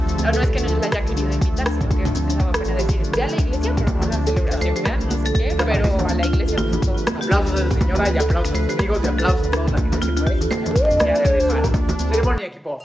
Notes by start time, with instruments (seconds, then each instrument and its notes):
Already playing: analog synth bass D2, analog synth pad D3 F3 A3 A4
0.09 cabasa
0.18 analog synth bass D2, kalimba C4, cabasa
0.33 kalimba A4, cabasa
0.43 kick, cabasa
0.58 kalimba D4, cabasa
0.67 analog synth bass D2, kalimba F4, cabasa
0.83 kalimba G4, cabasa
0.92 analog synth bass C2, kalimba F4, kick, cross-stick, cabasa
1.07 cabasa
1.17 kalimba D4, cabasa
1.32 cabasa
1.41 analog synth bass D2, kick, cabasa
1.57 cabasa
1.66 kalimba D4, cross-stick, cabasa
1.81 kick, mid tom, cabasa
1.91 kalimba F4, kick, cabasa
2.05 kalimba D4, mid tom, cabasa
2.15 analog synth bass D2, kalimba C4, cabasa
2.30 kalimba D4, cabasa
2.40 analog synth bass D2, analog synth pad D4, kalimba D4, kick, cabasa
2.54 kalimba A4, cross-stick, cabasa
2.64 analog synth bass A1, kalimba F4, cabasa
2.79 kalimba G4, cabasa
2.89 kalimba F4, kick, cabasa
3.04 cabasa
3.13 analog synth bass A1, kalimba A4, cross-stick, cabasa
3.29 cabasa
3.38 analog synth bass D2, kalimba D4, kick, cabasa
3.53 kalimba D4, cabasa
3.63 kalimba C4, cabasa
3.77 kalimba G4, kick, mid tom, cabasa
3.87 kalimba F4, kick, high conga, cabasa
4.01 high conga, low conga, cabasa
4.12 analog synth bass D2, kalimba C4, cabasa
4.27 kalimba A4, cabasa
4.36 kick, cabasa
4.51 kalimba D4, cabasa
4.61 analog synth bass D2, kalimba F4, marimba C5, cabasa
4.76 kalimba G4, marimba C5, cabasa
4.85 analog synth bass C2, kick, cross-stick, high conga, cabasa
5.01 cabasa
5.10 kalimba D4, high conga, cabasa
5.25 marimba A4, cabasa
5.35 analog synth bass D2, marimba A4, kick, cabasa
5.50 cabasa
5.59 kalimba D4, cross-stick, cabasa
5.74 kick, mid tom, cabasa
5.84 kalimba F4, kick, high conga, cabasa
5.99 kalimba D4, high conga, low conga, cabasa
6.08 analog synth bass D2, kalimba C4, cabasa
6.23 kalimba D4, marimba F4, cabasa
6.33 kalimba D4, analog synth pad B4, kick, cabasa
6.48 kalimba A4, cabasa
6.57 analog synth bass A1, marimba F4, high conga, cabasa
6.72 kalimba D4, low conga, cabasa
6.82 analog synth bass G2, kick, cabasa
6.98 cabasa
7.07 kalimba C4, cross-stick, high conga, cabasa
7.21 marimba G4, cabasa
7.31 analog synth bass D2, kalimba D4, kick, cabasa
7.46 kalimba D4, cabasa
7.56 kalimba C4, cabasa
7.71 kalimba G4, kick, mid tom, cabasa
7.81 kalimba F4, kick, high conga, cabasa
7.95 high conga, low conga, cabasa
8.05 analog synth bass D2, kalimba C4, cabasa
8.20 kalimba A4, cabasa
8.30 kick, cabasa
8.44 kalimba D4, cabasa
8.54 analog synth bass D2, kalimba F4, marimba C5, cabasa
8.69 kalimba G4, marimba C5, cabasa
8.79 analog synth bass C2, kick, cross-stick, high conga, cabasa
8.94 cabasa
9.03 kalimba D4, high conga, cabasa
9.18 marimba A4, cabasa
9.28 analog synth bass D2, marimba A4, kick, cabasa
9.44 cabasa
9.52 kalimba D4, cross-stick, cabasa
9.68 kick, mid tom, high conga, cabasa
9.77 kalimba F4, kick, high conga, cabasa
9.92 kalimba D4, high conga, low conga, cabasa
10.02 analog synth bass D2, kalimba C4, marimba F4, cabasa
10.17 kalimba D4, marimba F4, cabasa
10.26 analog synth pad D4, marimba G4, kick, cabasa
10.41 kalimba A4, low conga, cabasa
10.51 kalimba G4, marimba C5, high conga, cabasa
10.66 kalimba D4, low conga, cabasa
10.76 kick, cabasa
10.90 analog synth bass F2, cabasa
11.00 analog synth bass D2, kalimba C4, cross-stick, high conga, cabasa
11.15 cabasa
11.25 analog synth bass D2, kalimba D4, kick, cabasa
11.40 kalimba D4, cabasa
11.50 kalimba C4, cabasa
11.64 kalimba G4, kick, mid tom, cabasa
11.74 kalimba F4, kick, high conga, cabasa
11.89 high conga, low conga, cabasa
11.99 analog synth bass D2, kalimba C4, cabasa
12.14 kalimba A4, cabasa
12.23 kick, cabasa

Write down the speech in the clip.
No, no es que no la haya querido invitar, sino que me daba pena decir, ve a la iglesia, pero no a la celebración, sí. vean no sé qué, Está pero a la iglesia pues todos los- Aplausos a esa señora y aplausos a los amigos y aplausos a toda la gente que fue Se rifaron. su ceremonia, equipo.